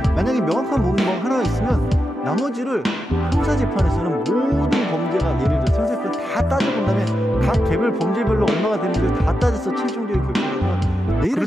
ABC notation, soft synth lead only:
X:1
M:4/4
L:1/8
Q:"Swing 16ths" 1/4=64
K:Ador
V:1 name="Soft synth lead"
z8 | G B d e d2 c B | A4 z4 |]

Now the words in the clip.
만약에 명확한 뭔가 하나가 있으면 나머지를 형사재판에서는 모든 범죄가 예를 들어서 형사재판 다 따져본 다음에 음. 각 개별 범죄별로 얼마가 되는지를 다 따져서 최종적인 결정을 하지만 내일은